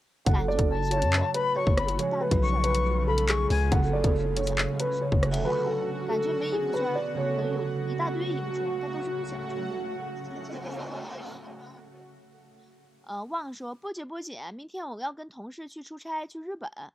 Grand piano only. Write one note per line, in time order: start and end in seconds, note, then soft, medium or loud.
0.27 0.46 F#5 medium
0.48 0.68 D5 medium
0.92 1.32 C#5 medium
1.34 1.54 B4 medium
1.56 1.97 C#5 medium
1.99 2.19 C#5 medium
2.21 2.40 B4 medium
2.64 3.04 B4 medium
3.07 3.26 A4 medium
3.29 3.69 G#4 medium
3.72 3.91 F#5 medium
3.93 4.13 D5 medium
4.37 4.77 C#5 medium
4.80 4.99 B4 medium
5.01 5.42 C#5 medium
5.45 5.64 B4 medium
5.66 5.85 A4 medium
6.09 6.50 A4 medium
6.52 6.72 G#4 medium
6.74 6.93 B4 medium
6.95 7.15 D5 medium
7.17 8.43 C#5 medium